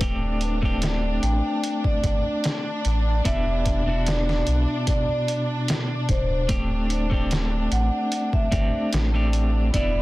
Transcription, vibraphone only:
1.23 G5
1.85 D5
3.26 E5
4.07 D5
4.89 D5
6.10 C5
7.72 F#5
8.34 E5
9.73 D5

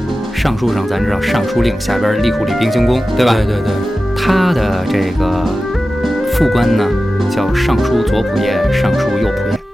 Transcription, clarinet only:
Already playing: D#4
0.67 G4
0.82 G#4
0.98 B4
1.29 D5
1.43 C5
1.88 B4
2.03 C5
2.18 D5
2.50 F5
2.65 D#5
3.10 D#4
3.24 F4
3.40 G#4
3.46 G4
3.53 G4
3.84 G#4
3.99 G4
5.17 D#4
5.46 F4
5.61 G4
5.75 B4
5.89 B4
6.20 C5
6.36 B4
6.63 C5
6.78 G#4
6.93 G4
7.23 D4
7.51 F4
7.80 G4
7.93 G#4
8.09 C5
8.23 C5
8.29 D5
8.37 C5
8.53 D5
8.68 C5
8.95 D5
9.09 C5
9.23 B4
9.52 G4

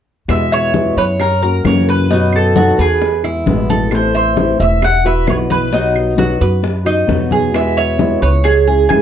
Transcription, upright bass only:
0.28 E2
0.97 F#2
1.65 F#2
2.79 E2
3.46 A1
4.60 E1
5.28 B1
6.41 F#2
7.09 E2
8.22 C#2
8.91 D2

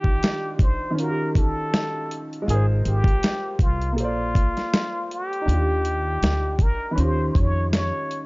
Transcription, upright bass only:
2.48 G#1
2.86 G#1
3.60 C2
3.98 A#1
5.48 D#2
6.22 D2
6.98 D#2
7.36 F2

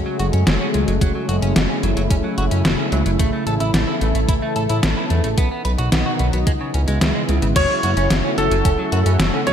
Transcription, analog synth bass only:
0.20 F#1
0.33 F#2
0.47 F#1
0.74 C#2
0.88 F#1
1.01 F#1
1.29 F#1
1.42 F#1
1.56 F#1
1.83 F#1
1.97 F#1
2.11 F#1
2.38 F#1
2.52 F#2
2.65 F#1
2.92 C#2
3.06 F#1
3.20 A1
3.47 A1
3.60 A1
3.74 A1
4.01 A1
4.15 A1
4.29 A1
4.56 A1
4.70 A2
4.83 A1
5.11 E2
5.24 A1
5.38 B1
5.65 B1
5.79 B1
5.92 B1
6.20 B1
6.33 B1
6.47 C#2
6.74 C#2
6.88 C#2
7.02 C#2
7.29 C#2
7.43 G#1
7.56 F#1
7.84 F#1
7.97 F#1
8.11 F#1
8.38 F#1
8.51 F#1
8.65 F#1
8.92 F#2
9.06 F#2
9.19 F#1
9.47 C#2

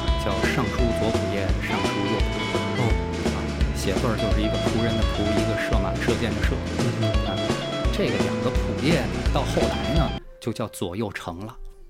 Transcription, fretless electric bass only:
0.08 C#2
0.43 D2
0.79 E2
1.14 F#2
1.49 G#2
1.84 B2
2.20 A2
2.55 G2
2.90 E2
3.26 D2
3.61 C#2
3.96 B1
4.32 A1
4.67 F#1
5.02 E1
5.37 G#1
5.73 B1
6.08 D#2
6.43 E2
6.79 A2
7.14 G#2
7.49 C#3
7.85 B2
8.20 A2
8.55 F#2
8.90 B1
9.26 A1
9.61 C#2
9.96 B1

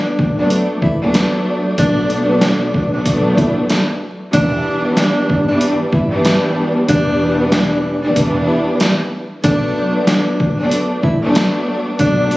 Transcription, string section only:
Already playing: F#3 A3 B3 D4
0.39 F#3 A3 B3 D4
1.01 F#3 A3 B3 D4
1.77 F#3 A3 B3 D4
2.93 F#3 A3 B3 D4
4.32 E3 G3 B3 D4
5.47 E3 G3 B3 D4
6.11 E3 G3 B3 D4
6.87 E3 G3 B3 D4
8.03 E3 G3 B3 D4
9.44 F#3 A3 B3 D4
10.60 F#3 A3 B3 D4
11.22 F#3 A3 B3 D4
11.99 F#3 A3 B3 D4

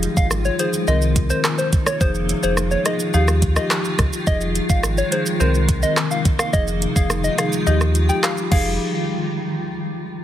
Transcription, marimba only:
Already playing: F3 D#4 G#4
0.59 F3 D#4 G#4
0.87 D#3 C4 A#4
1.30 D#3 C4 A#4
2.01 F3 D#4 G#4
2.43 F3 D#4 G#4
2.85 F3 D#4 G#4
3.14 F3 D#4 G4
3.56 F3 D#4 G4
4.27 F3 D#4 G#4
5.12 F3 D#4 G#4
5.40 D#3 C4 A#4
5.82 D#3 C4 A#4
6.53 F3 D#4 G#4
6.96 F3 D#4 G#4
7.38 F3 D#4 G#4
7.67 F3 D#4 G4
8.09 F3 D#4 G4
8.51 F3 D#4 G#4

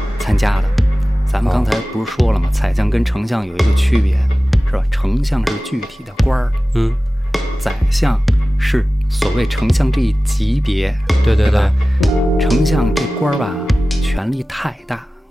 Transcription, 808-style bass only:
Already playing: F1
0.32 F1
0.78 G1
2.20 G1
2.91 A#1
3.60 C2
4.53 F1
6.19 F1
7.81 F1
8.28 G1
9.70 G1
11.10 C2
12.03 F1
13.70 F1

